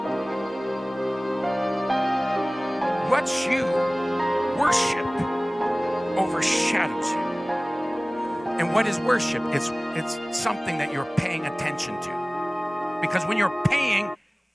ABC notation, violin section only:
X:1
M:3/4
L:1/8
Q:1/4=64
K:Fdor
V:1 name="Violin section"
c2 c d e d | c4 B A | c2 B d c B | e2 e f g d |
z6 |]